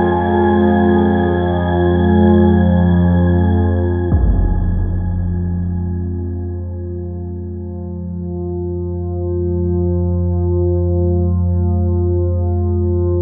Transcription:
0.00 4.11 F2 medium
0.00 4.10 F3 medium
0.00 4.11 G#3 medium
0.00 4.12 F4 medium
0.00 4.12 C5 medium
0.00 4.08 F5 medium
0.00 4.15 G#5 medium
4.11 13.21 F2 medium
4.11 13.21 F3 medium
4.11 13.21 G#3 medium
4.11 impact medium
5.61 13.21 F4 medium
5.65 13.21 C5 medium
8.29 13.21 F5 medium

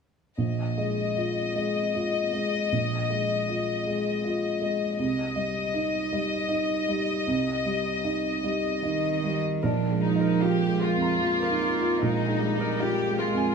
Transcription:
0.38 2.66 A#1 soft
0.38 4.95 D#5 soft
0.77 1.12 G#3 soft
0.77 1.12 D#5 soft
1.16 1.51 F4 soft
1.16 1.51 D#5 soft
1.55 1.90 G#3 soft
1.55 1.90 D#5 soft
1.94 2.29 F4 soft
1.94 2.29 D#5 soft
2.33 2.67 G#3 soft
2.33 2.68 D#5 soft
2.72 4.95 A#1 soft
3.10 3.44 G#3 soft
3.10 3.44 D#5 soft
3.48 3.82 F4 soft
3.48 3.82 D#5 soft
3.87 4.20 G#3 soft
3.87 4.20 D#5 soft
4.25 4.58 F4 soft
4.25 4.58 D#5 soft
4.62 4.95 G#3 soft
4.62 4.95 D#5 soft
4.99 7.21 C2 soft
4.99 9.38 D#5 soft
5.36 5.70 G3 soft
5.36 5.70 D#5 soft
5.74 6.07 D#4 soft
5.74 6.08 D#5 soft
6.12 6.45 G3 soft
6.12 6.45 D#5 soft
6.49 6.83 D#4 soft
6.49 6.83 D#5 soft
6.88 7.22 G3 soft
6.88 7.22 D#5 soft
7.27 9.59 C2 soft
7.65 8.00 G3 soft
7.65 8.00 D#5 soft
8.04 8.39 D#4 soft
8.04 8.39 D#5 soft
8.44 8.79 G3 soft
8.44 8.79 D#5 soft
8.82 9.64 D#3 medium
8.82 9.19 D#4 soft
8.82 9.19 D#5 soft
9.24 9.59 G3 soft
9.24 9.59 D#5 soft
9.62 11.98 A#1 soft
9.62 11.22 F3 medium
9.62 9.99 D4 soft
9.62 10.19 A#4 soft
9.91 10.31 G#3 soft
10.02 10.41 D#4 soft
10.16 10.57 D#5 soft
10.20 10.80 A#4 soft
10.40 10.84 F4 soft
10.40 10.81 G4 soft
10.40 11.61 F5 soft
10.68 11.12 G#3 soft
10.81 12.02 F4 soft
10.81 11.41 A#4 medium
10.95 11.39 F2 soft
11.02 13.54 A#5 soft
11.23 12.03 A#3 medium
11.23 11.65 F4 soft
11.42 12.00 A#4 medium
11.50 11.76 D#4 soft
11.62 11.81 F5 soft
11.76 12.17 F4 soft
11.82 12.78 F5 soft
12.02 13.54 A#1 soft
12.02 12.41 G#3 medium
12.02 12.78 D#4 soft
12.02 12.59 A#4 medium
12.28 12.69 G#3 soft
12.40 13.19 G3 medium
12.55 12.96 D#5 soft
12.60 13.17 A#4 medium
12.80 13.21 F4 soft
12.80 13.19 G4 medium
12.80 13.54 F5 soft
13.07 13.47 G#3 soft
13.18 13.54 G#3 medium
13.18 13.54 F4 soft
13.18 13.54 A#4 medium
13.33 13.54 F2 soft
13.37 13.54 G#5 soft

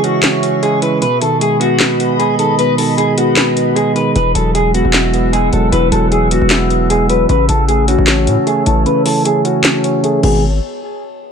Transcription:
0.00 0.42 C#3 medium
0.00 0.82 E3 medium
0.00 0.63 G#3 medium
0.00 0.04 C#4 loud
0.00 0.42 C#4 loud
0.00 0.59 F#4 medium
0.00 7.25 G#4 medium
0.00 0.24 C#5 medium
0.00 0.99 E5 medium
0.00 0.99 C#6 medium
0.00 closed hi-hat medium
0.23 1.02 C#5 medium
0.23 snare loud
0.23 clap medium
0.23 closed hi-hat medium
0.43 1.02 C#4 medium
0.43 closed hi-hat medium
0.63 1.02 G#3 loud
0.63 0.78 G#4 medium
0.63 closed hi-hat medium
0.82 1.02 E3 medium
0.82 0.97 B4 medium
0.82 closed hi-hat medium
1.02 2.00 B2 medium
1.02 1.17 B4 loud
1.02 4.12 D#5 medium
1.02 4.12 B5 medium
1.02 closed hi-hat medium
1.21 2.20 D#3 medium
1.21 1.37 A4 medium
1.21 closed hi-hat medium
1.40 2.19 G#3 medium
1.40 1.56 G#4 medium
1.40 closed hi-hat medium
1.60 1.99 B3 loud
1.60 2.16 F#4 medium
1.60 closed hi-hat medium
1.80 2.79 B4 medium
1.80 snare loud
1.80 clap medium
1.80 closed hi-hat medium
2.00 2.98 B3 medium
2.00 closed hi-hat medium
2.19 2.97 G#3 loud
2.19 2.34 G#4 medium
2.19 closed hi-hat medium
2.39 2.77 D#3 medium
2.39 2.54 A4 medium
2.39 closed hi-hat medium
2.59 3.57 B2 medium
2.59 2.74 B4 loud
2.59 closed hi-hat medium
2.78 3.76 D#3 medium
2.78 2.93 A4 medium
2.78 open hi-hat medium
2.97 3.74 G#3 medium
2.97 3.13 G#4 medium
2.97 closed hi-hat medium
3.18 3.55 B3 medium
3.18 3.73 F#4 medium
3.18 closed hi-hat medium
3.36 4.16 B4 medium
3.36 snare loud
3.36 clap medium
3.36 closed hi-hat medium
3.57 4.15 B3 medium
3.57 closed hi-hat medium
3.76 4.15 G#3 medium
3.76 3.91 G#4 medium
3.76 closed hi-hat medium
3.96 4.16 D#3 medium
3.96 4.11 B4 medium
3.96 closed hi-hat medium
4.16 4.34 E1 loud
4.16 5.14 E3 medium
4.16 4.31 B4 medium
4.16 7.26 F#5 medium
4.16 10.19 E6 medium
4.16 closed hi-hat medium
4.35 4.83 E1 loud
4.35 5.33 F#3 medium
4.35 4.50 A4 medium
4.35 closed hi-hat medium
4.55 5.32 G#3 medium
4.55 4.70 G#4 medium
4.55 closed hi-hat medium
4.74 5.13 B3 medium
4.74 5.30 F#4 medium
4.74 closed hi-hat medium
4.85 5.50 E1 loud
4.93 5.92 E4 medium
4.93 snare loud
4.93 clap medium
4.93 closed hi-hat medium
5.14 6.12 B3 medium
5.14 closed hi-hat medium
5.33 6.10 G#3 loud
5.33 5.48 G#4 medium
5.33 closed hi-hat medium
5.53 5.72 E1 loud
5.53 5.91 F#3 medium
5.53 5.68 A4 medium
5.53 closed hi-hat medium
5.72 5.91 E1 loud
5.72 6.70 E3 medium
5.72 5.87 B4 loud
5.72 closed hi-hat medium
5.92 6.40 E1 loud
5.92 6.90 F#3 medium
5.92 6.07 A4 medium
5.92 closed hi-hat medium
6.11 6.90 G#3 medium
6.11 6.27 G#4 medium
6.11 closed hi-hat medium
6.31 6.69 B3 medium
6.31 6.87 F#4 medium
6.31 closed hi-hat medium
6.42 7.26 E1 loud
6.50 7.29 E4 medium
6.50 snare loud
6.50 clap medium
6.50 closed hi-hat medium
6.70 7.29 B3 medium
6.70 closed hi-hat medium
6.90 7.30 G#3 medium
6.90 7.05 G#4 medium
6.90 closed hi-hat medium
7.09 7.29 F#3 medium
7.09 7.25 B4 medium
7.09 closed hi-hat medium
7.29 7.48 A1 loud
7.29 8.28 C#3 medium
7.29 7.44 B4 loud
7.29 10.20 C#5 medium
7.29 10.20 A5 medium
7.29 closed hi-hat medium
7.49 7.97 A1 loud
7.49 8.47 E3 medium
7.49 7.64 A4 medium
7.49 closed hi-hat medium
7.68 8.46 A3 medium
7.68 7.83 G#4 medium
7.68 closed hi-hat medium
7.88 8.26 C#4 loud
7.88 8.43 F#4 medium
7.88 closed hi-hat medium
7.98 8.29 A1 loud
8.07 9.06 C#5 medium
8.07 snare loud
8.07 clap medium
8.07 closed hi-hat medium
8.27 8.37 A2 loud
8.27 9.25 C#4 medium
8.27 closed hi-hat medium
8.47 9.24 A3 loud
8.47 8.62 G#4 medium
8.47 closed hi-hat medium
8.66 8.85 A1 loud
8.66 9.05 E3 medium
8.66 8.82 A4 medium
8.66 closed hi-hat medium
8.86 9.84 C#3 medium
8.86 9.01 B4 loud
8.86 closed hi-hat medium
9.06 10.04 E3 medium
9.06 9.21 A4 medium
9.06 open hi-hat medium
9.25 10.02 A3 medium
9.25 9.40 G#4 medium
9.25 closed hi-hat medium
9.45 9.83 C#4 loud
9.45 10.00 F#4 medium
9.45 closed hi-hat medium
9.64 10.23 C#5 medium
9.64 snare loud
9.64 clap medium
9.64 closed hi-hat medium
9.84 10.23 C#4 medium
9.84 closed hi-hat medium
10.03 10.23 A3 loud
10.03 10.19 G#4 medium
10.03 closed hi-hat medium
10.23 10.60 G#1 loud
10.23 10.42 B2 medium
10.23 10.42 D#3 medium
10.23 10.42 G#3 medium
10.23 10.42 B3 medium
10.23 10.42 G#4 medium
10.23 crash medium

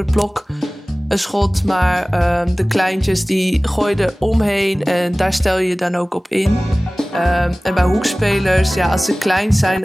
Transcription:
0.08 0.20 D2 medium
0.08 kick loud
0.08 closed hi-hat medium
0.36 muted picked electric bass stroke soft
0.36 closed hi-hat medium
0.50 0.60 D3 medium
0.61 snare loud
0.61 closed hi-hat medium
0.88 1.11 D2 medium
0.88 closed hi-hat medium
1.16 closed hi-hat medium
1.29 snare soft
1.41 1.64 F#2 medium
1.41 kick medium
1.41 closed hi-hat medium
1.55 kick medium
1.55 snare soft
1.68 snare medium
1.68 closed hi-hat medium
1.82 1.93 D2 medium
1.82 kick medium
1.96 snare soft
1.96 closed hi-hat medium
2.08 2.21 G#1 medium
2.21 2.33 A1 medium
2.21 kick loud
2.21 closed hi-hat medium
2.47 muted picked electric bass stroke soft
2.47 kick medium
2.47 closed hi-hat medium
2.61 2.72 A2 loud
2.73 snare loud
2.73 closed hi-hat medium
3.01 3.24 A1 medium
3.01 kick medium
3.01 snare soft
3.01 closed hi-hat medium
3.28 closed hi-hat medium
3.54 3.77 C#2 loud
3.54 kick medium
3.54 closed hi-hat medium
3.69 snare soft
3.80 muted picked electric bass stroke soft
3.80 snare loud
3.80 closed hi-hat medium
3.94 4.05 A1 medium
4.08 snare soft
4.08 closed hi-hat medium
4.21 4.32 C#2 medium
4.34 4.46 D2 loud
4.34 kick loud
4.34 closed hi-hat medium
4.60 muted picked electric bass stroke soft
4.60 closed hi-hat medium
4.75 4.85 D3 medium
4.86 snare loud
4.86 closed hi-hat medium
5.13 5.36 D2 medium
5.13 snare soft
5.13 closed hi-hat medium
5.40 kick medium
5.40 crash medium
6.45 6.69 A1 loud
6.45 6.62 G3 medium
6.45 6.73 G3 loud
6.45 6.73 B3 medium
6.45 6.62 C#4 loud
6.45 6.73 C#4 medium
6.45 6.62 F#4 loud
6.45 6.74 F#4 loud
6.45 kick loud
6.45 crash loud
6.72 6.84 A1 medium
6.72 muted clean electric guitar stroke soft
6.72 kick loud
6.72 closed hi-hat medium
6.86 6.98 G3 medium
6.86 6.98 C#4 medium
6.86 6.98 F#4 medium
6.98 muted clean electric guitar stroke soft
6.98 snare loud
6.98 closed hi-hat loud
6.98 tambourine loud
7.12 7.39 G3 medium
7.12 7.24 G3 medium
7.12 7.40 B3 medium
7.12 7.40 C#4 medium
7.12 7.25 C#4 medium
7.12 7.25 F#4 medium
7.12 7.40 F#4 medium
7.25 muted picked electric bass stroke soft
7.25 muted clean electric guitar stroke soft
7.25 kick medium
7.25 snare soft
7.25 closed hi-hat medium
7.40 7.50 C#2 medium
7.40 muted clean electric guitar stroke soft
7.52 muted clean electric guitar stroke soft
7.52 closed hi-hat medium
7.65 7.77 G3 medium
7.65 7.78 C#4 medium
7.65 7.78 F#4 medium
7.65 muted picked electric bass stroke soft
7.78 7.90 C#2 loud
7.78 8.16 G3 loud
7.78 8.16 B3 medium
7.78 8.17 C#4 loud
7.78 8.17 F#4 loud
7.78 muted clean electric guitar stroke soft
7.78 kick loud
7.78 closed hi-hat medium
7.93 muted clean electric guitar stroke medium
7.93 snare soft
8.05 snare loud
8.05 closed hi-hat loud
8.05 tambourine medium
8.18 8.29 A1 medium
8.18 muted clean electric guitar stroke soft
8.31 8.44 C2 medium
8.31 8.47 G3 medium
8.31 8.44 C#4 loud
8.31 8.45 G4 loud
8.31 snare soft
8.31 open hi-hat medium
8.45 8.56 C#2 medium
8.45 muted clean electric guitar stroke soft
8.57 8.80 D2 loud
8.57 8.74 C4 loud
8.57 8.74 E4 loud
8.57 8.74 F#4 loud
8.57 kick loud
8.57 closed hi-hat loud
8.71 9.08 A3 medium
8.71 9.08 C4 medium
8.71 9.08 E4 medium
8.71 9.09 F#4 loud
8.84 8.96 D2 loud
8.84 muted clean electric guitar stroke soft
8.84 closed hi-hat medium
8.97 9.09 C4 medium
8.97 9.09 E4 medium
8.97 9.08 F#4 medium
9.10 muted clean electric guitar stroke soft
9.10 snare loud
9.10 closed hi-hat loud
9.10 tambourine medium
9.23 9.35 C4 medium
9.23 9.35 E4 medium
9.23 9.35 F#4 medium
9.36 muted clean electric guitar stroke soft
9.36 muted picked electric bass stroke soft
9.36 closed hi-hat medium
9.50 9.61 F#2 medium
9.50 muted clean electric guitar stroke soft
9.62 9.78 A3 medium
9.62 9.78 C4 medium
9.62 9.78 E4 medium
9.62 9.78 F#4 medium
9.62 muted clean electric guitar stroke soft
9.62 closed hi-hat medium

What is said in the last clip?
het blok een schot. Maar um, de kleintjes, die gooien er omheen en daar stel je dan ook op in. Um, en bij hoekspelers, ja, als ze klein zijn